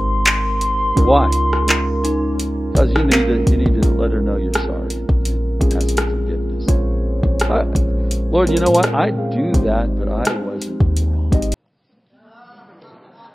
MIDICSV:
0, 0, Header, 1, 6, 480
1, 0, Start_track
1, 0, Tempo, 714286
1, 653, Time_signature, 4, 2, 24, 8
1, 7756, End_track
2, 0, Start_track
2, 0, Title_t, "Soft synth lead"
2, 0, Program_c, 0, 80
2, 0, Note_on_c, 0, 84, 127
2, 2101, Note_off_c, 0, 84, 0
2, 7756, End_track
3, 0, Start_track
3, 0, Title_t, "Synth keys"
3, 0, Program_c, 1, 88
3, 0, Control_c, 1, 64, 127
3, 0, Note_on_c, 1, 56, 74
3, 0, Note_on_c, 1, 60, 70
3, 0, Note_on_c, 1, 63, 66
3, 0, Note_on_c, 1, 67, 67
3, 0, Note_on_c, 1, 70, 82
3, 0, Note_on_c, 1, 72, 102
3, 641, Note_off_c, 1, 56, 0
3, 641, Note_on_c, 1, 56, 88
3, 647, Note_on_c, 1, 61, 89
3, 652, Note_off_c, 1, 63, 0
3, 652, Note_on_c, 1, 63, 85
3, 657, Note_on_c, 1, 65, 86
3, 662, Note_off_c, 1, 70, 0
3, 662, Control_c, 1, 64, 0
3, 662, Note_on_c, 1, 70, 99
3, 665, Note_off_c, 1, 72, 0
3, 667, Note_off_c, 1, 60, 0
3, 667, Note_off_c, 1, 67, 0
3, 785, Control_c, 1, 64, 127
3, 1000, Note_off_c, 1, 56, 0
3, 1003, Note_off_c, 1, 61, 0
3, 1005, Note_off_c, 1, 63, 0
3, 1008, Note_off_c, 1, 65, 0
3, 1011, Note_off_c, 1, 70, 0
3, 1119, Note_on_c, 1, 56, 91
3, 1125, Note_on_c, 1, 61, 75
3, 1131, Note_on_c, 1, 63, 78
3, 1136, Note_on_c, 1, 65, 79
3, 1141, Note_on_c, 1, 70, 95
3, 1818, Note_off_c, 1, 56, 0
3, 1821, Note_off_c, 1, 61, 0
3, 1824, Note_off_c, 1, 63, 0
3, 1826, Note_off_c, 1, 65, 0
3, 1829, Note_off_c, 1, 70, 0
3, 2079, Note_on_c, 1, 56, 99
3, 2085, Note_on_c, 1, 58, 90
3, 2090, Note_on_c, 1, 61, 92
3, 2096, Note_on_c, 1, 65, 88
3, 2101, Control_c, 1, 64, 0
3, 2101, Note_on_c, 1, 70, 114
3, 2216, Control_c, 1, 64, 127
3, 2477, Note_off_c, 1, 56, 0
3, 2481, Note_off_c, 1, 58, 0
3, 2483, Note_off_c, 1, 61, 0
3, 2486, Note_off_c, 1, 65, 0
3, 2488, Note_off_c, 1, 70, 0
3, 2563, Note_on_c, 1, 56, 82
3, 2569, Note_on_c, 1, 60, 75
3, 2573, Note_on_c, 1, 61, 76
3, 2578, Note_on_c, 1, 65, 77
3, 2580, Control_c, 1, 64, 0
3, 2585, Note_on_c, 1, 70, 94
3, 2694, Control_c, 1, 64, 127
3, 3260, Note_off_c, 1, 56, 0
3, 3263, Note_off_c, 1, 60, 0
3, 3265, Note_off_c, 1, 61, 0
3, 3267, Note_off_c, 1, 65, 0
3, 3271, Note_off_c, 1, 70, 0
3, 3759, Note_on_c, 1, 56, 87
3, 3765, Note_on_c, 1, 60, 74
3, 3771, Note_on_c, 1, 61, 77
3, 3777, Note_on_c, 1, 65, 73
3, 3781, Note_on_c, 1, 68, 91
3, 4286, Note_off_c, 1, 56, 0
3, 4289, Note_off_c, 1, 60, 0
3, 4292, Note_off_c, 1, 61, 0
3, 4295, Note_off_c, 1, 65, 0
3, 4297, Note_off_c, 1, 68, 0
3, 4480, Note_on_c, 1, 56, 90
3, 4486, Note_on_c, 1, 72, 78
3, 4490, Note_on_c, 1, 61, 81
3, 4496, Note_on_c, 1, 65, 83
3, 4502, Note_on_c, 1, 73, 98
3, 5178, Note_off_c, 1, 56, 0
3, 5181, Note_off_c, 1, 72, 0
3, 5183, Note_off_c, 1, 61, 0
3, 5186, Note_off_c, 1, 65, 0
3, 5189, Note_off_c, 1, 73, 0
3, 5680, Note_on_c, 1, 56, 83
3, 5686, Note_on_c, 1, 60, 72
3, 5692, Note_on_c, 1, 61, 77
3, 5698, Note_on_c, 1, 65, 77
3, 5703, Note_on_c, 1, 70, 92
3, 5935, Note_off_c, 1, 65, 0
3, 5938, Note_off_c, 1, 70, 0
3, 6061, Note_on_c, 1, 79, 63
3, 6064, Note_on_c, 1, 70, 57
3, 6166, Note_off_c, 1, 79, 0
3, 6168, Note_off_c, 1, 70, 0
3, 6169, Note_on_c, 1, 77, 69
3, 6174, Note_on_c, 1, 68, 60
3, 6207, Note_off_c, 1, 56, 0
3, 6210, Note_off_c, 1, 60, 0
3, 6212, Note_off_c, 1, 61, 0
3, 6294, Note_off_c, 1, 77, 0
3, 6297, Note_off_c, 1, 68, 0
3, 6302, Note_on_c, 1, 73, 59
3, 6305, Note_on_c, 1, 65, 54
3, 6400, Note_on_c, 1, 56, 88
3, 6406, Note_on_c, 1, 60, 75
3, 6412, Note_on_c, 1, 63, 78
3, 6417, Note_on_c, 1, 67, 84
3, 6421, Control_c, 1, 64, 0
3, 6422, Note_on_c, 1, 72, 95
3, 6530, Note_off_c, 1, 73, 0
3, 6531, Note_off_c, 1, 65, 0
3, 6548, Control_c, 1, 64, 127
3, 7098, Note_off_c, 1, 56, 0
3, 7101, Note_off_c, 1, 60, 0
3, 7104, Note_off_c, 1, 63, 0
3, 7107, Note_off_c, 1, 67, 0
3, 7109, Note_off_c, 1, 72, 0
3, 7599, Note_on_c, 1, 56, 81
3, 7605, Note_on_c, 1, 60, 80
3, 7611, Note_on_c, 1, 63, 80
3, 7616, Note_on_c, 1, 67, 75
3, 7622, Note_on_c, 1, 75, 97
3, 7756, Note_off_c, 1, 56, 0
3, 7756, Note_off_c, 1, 60, 0
3, 7756, Note_off_c, 1, 63, 0
3, 7756, Note_off_c, 1, 67, 0
3, 7756, Note_off_c, 1, 75, 0
3, 7756, End_track
4, 0, Start_track
4, 0, Title_t, "Synth bell"
4, 0, Program_c, 2, 98
4, 0, Note_on_c, 2, 60, 75
4, 125, Note_off_c, 2, 60, 0
4, 1370, Note_on_c, 2, 63, 69
4, 2288, Note_off_c, 2, 63, 0
4, 7756, End_track
5, 0, Start_track
5, 0, Title_t, "808-style bass"
5, 0, Program_c, 3, 38
5, 0, Note_on_c, 3, 32, 115
5, 625, Note_off_c, 3, 32, 0
5, 653, Note_on_c, 3, 37, 110
5, 1826, Note_off_c, 3, 37, 0
5, 1850, Note_on_c, 3, 34, 113
5, 2312, Note_off_c, 3, 34, 0
5, 2332, Note_on_c, 3, 37, 97
5, 2457, Note_off_c, 3, 37, 0
5, 2460, Note_on_c, 3, 34, 102
5, 2567, Note_off_c, 3, 34, 0
5, 2573, Note_on_c, 3, 34, 102
5, 3395, Note_off_c, 3, 34, 0
5, 3423, Note_on_c, 3, 34, 96
5, 3759, Note_off_c, 3, 34, 0
5, 3770, Note_on_c, 3, 34, 108
5, 4464, Note_off_c, 3, 34, 0
5, 4494, Note_on_c, 3, 34, 107
5, 4848, Note_off_c, 3, 34, 0
5, 4862, Note_on_c, 3, 34, 92
5, 5198, Note_off_c, 3, 34, 0
5, 5209, Note_on_c, 3, 34, 104
5, 5824, Note_on_c, 3, 46, 101
5, 5835, Note_off_c, 3, 34, 0
5, 6387, Note_off_c, 3, 46, 0
5, 6413, Note_on_c, 3, 32, 106
5, 6873, Note_off_c, 3, 32, 0
5, 7262, Note_on_c, 3, 39, 98
5, 7598, Note_off_c, 3, 39, 0
5, 7611, Note_on_c, 3, 32, 109
5, 7756, Note_off_c, 3, 32, 0
5, 7756, End_track
6, 0, Start_track
6, 0, Title_t, "Drums"
6, 171, Note_on_c, 9, 42, 72
6, 178, Note_on_c, 9, 39, 117
6, 238, Note_off_c, 9, 42, 0
6, 245, Note_off_c, 9, 39, 0
6, 411, Note_on_c, 9, 42, 60
6, 478, Note_off_c, 9, 42, 0
6, 652, Note_on_c, 9, 36, 113
6, 652, Note_on_c, 9, 42, 69
6, 719, Note_off_c, 9, 36, 0
6, 720, Note_off_c, 9, 42, 0
6, 890, Note_on_c, 9, 42, 63
6, 957, Note_off_c, 9, 42, 0
6, 1028, Note_on_c, 9, 37, 68
6, 1095, Note_off_c, 9, 37, 0
6, 1129, Note_on_c, 9, 42, 65
6, 1141, Note_on_c, 9, 39, 125
6, 1196, Note_off_c, 9, 42, 0
6, 1208, Note_off_c, 9, 39, 0
6, 1375, Note_on_c, 9, 42, 61
6, 1442, Note_off_c, 9, 42, 0
6, 1610, Note_on_c, 9, 42, 71
6, 1677, Note_off_c, 9, 42, 0
6, 1849, Note_on_c, 9, 36, 100
6, 1858, Note_on_c, 9, 42, 74
6, 1916, Note_off_c, 9, 36, 0
6, 1925, Note_off_c, 9, 42, 0
6, 1987, Note_on_c, 9, 37, 102
6, 2054, Note_off_c, 9, 37, 0
6, 2093, Note_on_c, 9, 42, 74
6, 2100, Note_on_c, 9, 39, 119
6, 2160, Note_off_c, 9, 42, 0
6, 2167, Note_off_c, 9, 39, 0
6, 2331, Note_on_c, 9, 36, 85
6, 2331, Note_on_c, 9, 42, 61
6, 2398, Note_off_c, 9, 36, 0
6, 2398, Note_off_c, 9, 42, 0
6, 2459, Note_on_c, 9, 36, 103
6, 2526, Note_off_c, 9, 36, 0
6, 2571, Note_on_c, 9, 36, 100
6, 2572, Note_on_c, 9, 42, 66
6, 2638, Note_off_c, 9, 36, 0
6, 2639, Note_off_c, 9, 42, 0
6, 3049, Note_on_c, 9, 42, 59
6, 3060, Note_on_c, 9, 37, 118
6, 3116, Note_off_c, 9, 42, 0
6, 3127, Note_off_c, 9, 37, 0
6, 3294, Note_on_c, 9, 42, 52
6, 3361, Note_off_c, 9, 42, 0
6, 3421, Note_on_c, 9, 36, 96
6, 3488, Note_off_c, 9, 36, 0
6, 3530, Note_on_c, 9, 42, 69
6, 3598, Note_off_c, 9, 42, 0
6, 3769, Note_on_c, 9, 36, 93
6, 3772, Note_on_c, 9, 42, 42
6, 3836, Note_off_c, 9, 36, 0
6, 3836, Note_off_c, 9, 42, 0
6, 3836, Note_on_c, 9, 42, 52
6, 3902, Note_off_c, 9, 42, 0
6, 3902, Note_on_c, 9, 42, 58
6, 3956, Note_off_c, 9, 42, 0
6, 3956, Note_on_c, 9, 42, 68
6, 4012, Note_off_c, 9, 42, 0
6, 4012, Note_on_c, 9, 42, 65
6, 4019, Note_on_c, 9, 37, 107
6, 4079, Note_off_c, 9, 42, 0
6, 4086, Note_off_c, 9, 37, 0
6, 4492, Note_on_c, 9, 36, 100
6, 4492, Note_on_c, 9, 42, 61
6, 4559, Note_off_c, 9, 36, 0
6, 4559, Note_off_c, 9, 42, 0
6, 4861, Note_on_c, 9, 36, 87
6, 4928, Note_off_c, 9, 36, 0
6, 4970, Note_on_c, 9, 42, 61
6, 4982, Note_on_c, 9, 37, 116
6, 5037, Note_off_c, 9, 42, 0
6, 5049, Note_off_c, 9, 37, 0
6, 5208, Note_on_c, 9, 36, 92
6, 5214, Note_on_c, 9, 42, 51
6, 5276, Note_off_c, 9, 36, 0
6, 5281, Note_off_c, 9, 42, 0
6, 5450, Note_on_c, 9, 42, 68
6, 5517, Note_off_c, 9, 42, 0
6, 5692, Note_on_c, 9, 42, 42
6, 5757, Note_off_c, 9, 42, 0
6, 5757, Note_on_c, 9, 42, 51
6, 5822, Note_off_c, 9, 42, 0
6, 5822, Note_on_c, 9, 42, 60
6, 5877, Note_off_c, 9, 42, 0
6, 5877, Note_on_c, 9, 42, 67
6, 5932, Note_off_c, 9, 42, 0
6, 5932, Note_on_c, 9, 42, 64
6, 5939, Note_on_c, 9, 37, 111
6, 6000, Note_off_c, 9, 42, 0
6, 6007, Note_off_c, 9, 37, 0
6, 6412, Note_on_c, 9, 36, 102
6, 6413, Note_on_c, 9, 42, 61
6, 6479, Note_off_c, 9, 36, 0
6, 6480, Note_off_c, 9, 42, 0
6, 6889, Note_on_c, 9, 42, 62
6, 6901, Note_on_c, 9, 37, 118
6, 6956, Note_off_c, 9, 42, 0
6, 6968, Note_off_c, 9, 37, 0
6, 7134, Note_on_c, 9, 42, 51
6, 7201, Note_off_c, 9, 42, 0
6, 7261, Note_on_c, 9, 36, 96
6, 7328, Note_off_c, 9, 36, 0
6, 7369, Note_on_c, 9, 42, 69
6, 7436, Note_off_c, 9, 42, 0
6, 7608, Note_on_c, 9, 36, 90
6, 7611, Note_on_c, 9, 42, 41
6, 7676, Note_off_c, 9, 36, 0
6, 7677, Note_off_c, 9, 42, 0
6, 7677, Note_on_c, 9, 42, 51
6, 7744, Note_off_c, 9, 42, 0
6, 7756, End_track
0, 0, End_of_file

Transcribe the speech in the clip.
Why? Because you need to, you need to let her know you're sorry and, and ask for forgiveness. And I, Lord, you know what? I do that, but I wasn't wrong.